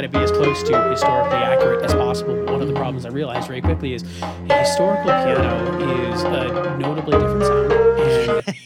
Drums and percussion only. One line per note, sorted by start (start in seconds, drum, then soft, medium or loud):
0.15 tombak dum medium
0.45 tombak ka soft
0.73 tombak tek medium
1.02 tombak tek medium
1.31 tombak ka soft
1.59 tombak tek medium
1.88 tombak dum medium
2.18 tombak ka soft
2.48 tombak tek medium
2.76 tombak tek medium
3.06 tombak ka soft
3.35 tombak tek medium
3.64 tombak dum medium
3.94 tombak ka soft
4.22 tombak tek medium
4.52 tombak tek medium
4.81 tombak ka soft
5.09 tombak tek medium
5.38 tombak dum medium
5.68 tombak ka soft
6.25 tombak tek medium
6.54 tombak tek soft
6.69 tombak ka medium
6.84 tombak tek medium
6.98 tombak ka medium
7.12 tombak dum medium
7.71 tombak tek medium
7.99 tombak tek medium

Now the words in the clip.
to be as close to historically accurate as possible but one of the mm-hmm. problems i realized very quickly is historical piano is a notably different sound and